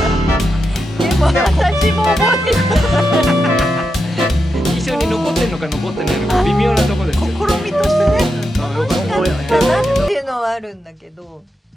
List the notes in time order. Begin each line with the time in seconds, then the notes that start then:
Already playing: D3 G3 C4 E4 A4
0.04 E1 E3 A#3 D4 G4
0.28 G4 A#4 D5 E5, kick
0.40 G1 E3 A#3 D4 G4, kick, hi-hat pedal, ride
0.63 ride
0.76 A1 A2 G3 C#4 F4, kick, ride
0.99 F3 G3 C#4 E4, snare
1.11 C#2 A2 G3 C#4 F4, kick, hi-hat pedal, ride
1.34 F4 C5 D5 F5, muted upright bass stroke
1.46 D2 D3 F3 C4 E4, kick, ride
1.71 D5
1.81 E2 D3 F3 C4 E4, kick, hi-hat pedal, ride
2.04 F4 C5 D5 E5, ride
2.16 F2 D3 F3 C4 C5, kick, ride
2.20 E4
2.43 A4
2.52 G2 D3 F3 C4 E4 C5, kick, hi-hat pedal, ride
2.76 D5, kick, crash
2.88 A2 D3 F3 C4 E4
3.00 snare
3.11 C3 F3 A#3 D4, snare
3.23 A#2 D3 F3 C4 E4, kick, hi-hat pedal, ride
3.47 F4 C5 D5 E5
3.59 C3 D3 F3 C4 E4, kick, ride
3.83 muted upright bass stroke
3.94 A2 D3 F3 C4 E4, kick, hi-hat pedal, ride
4.18 F4 C5 D5 E5, snare
4.30 D2 D3 F3 C4 E4, kick, ride
4.54 D3 G3 C4 E4
4.65 C2 D3 F3 C4 E4, kick, snare, hi-hat pedal, ride
4.88 D4, muted upright bass stroke, ride
5.00 E2 D3 F3 C4 E4, kick, ride
5.24 snare
5.36 A1 D3 F3 C4, kick, snare, hi-hat pedal, ride
5.40 E4
5.60 muted upright bass stroke
5.72 A#1 A#2 G#3 D4 F#4, kick, ride
5.95 G#3 C#4 F#4 A#4, muted upright bass stroke
6.07 B1 A#2 G#3 D4 F#4, kick, snare, hi-hat pedal, ride
6.19 A#1
6.30 G#1 F#4, ride
6.42 C#2 A#2 G#3 D4 F#4 G#4, kick
6.77 D2 A#2 G#3 D4 F#4, kick, snare, hi-hat pedal, ride
7.13 D#2 D#3 G3 C4 F4, kick, ride
7.48 F2 D#3 G3 C4 F4, kick, snare, hi-hat pedal, ride
7.73 D5
7.83 G2 D#3 G3 C4 F4 D#5, kick, ride
8.07 G3 C4 F4 A4, kick
8.19 A#2 D#3 G3 C4 F4, kick, snare, hi-hat pedal, ride
8.42 ride
8.55 A2 G3 C4 D#4, kick, ride
8.90 G2 A2 G3 C4 D#4, kick, snare, hi-hat pedal, ride
9.14 E3 A3 D4 F#4, muted upright bass stroke
9.25 D2 D3 C4 F#4 A#4, kick, ride
9.49 E3 A3 D4 F#4 A#4, ride
9.61 A#1 D3 C4 F#4 A#4 C5, kick, snare, hi-hat pedal, ride
9.84 C#5, ride
9.96 G1 G3 A#3 F4 A4 D5, kick, ride